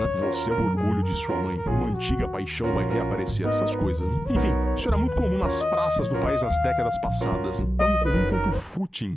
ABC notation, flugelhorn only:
X:1
M:4/4
L:1/8
Q:"Swing" 1/4=223
K:Ebm
V:1 name="Flugelhorn"
d2 B B2 A2 B- | B3 B A2 G2- | G2 z6 | z e2 c2 B2 d- |
d2 d B B c3 | d e3 d2 e f- | f4- f z3 | z ^d2 =B2 ^A2 z |]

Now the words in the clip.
né? Você é o orgulho de sua mãe. Uma antiga paixão vai reaparecer. Coisas. Né? Enfim, isso era muito comum nas praças do país nas décadas passadas. Tão comum quanto o footing,